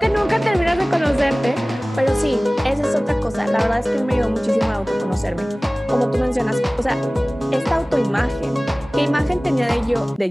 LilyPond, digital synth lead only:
\new Staff \with { instrumentName = "Digital synth lead" } { \time 4/4 \key cis \minor \tempo 4 = 118 r1 | gis'8 r16 b'8 r16 cis''16 r16 b'16 r8 cis''16 b'16 r16 b'16 r16 | b'8 r16 cis''8 r16 b'16 r4 r16 cis''8. r16 | gis'8 r16 b'8 r16 cis''16 r16 b'16 r8 cis''16 b'16 r16 b'16 r16 |
b'8 r16 cis''8 r16 b'16 r2 r16 | }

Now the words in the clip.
que nunca terminas de conocerte, pero sí, esa es otra cosa. La verdad es que me ayudó muchísimo a autoconocerme. Como tú mencionas, o sea, esta autoimagen, ¿qué imagen tenía de yo, de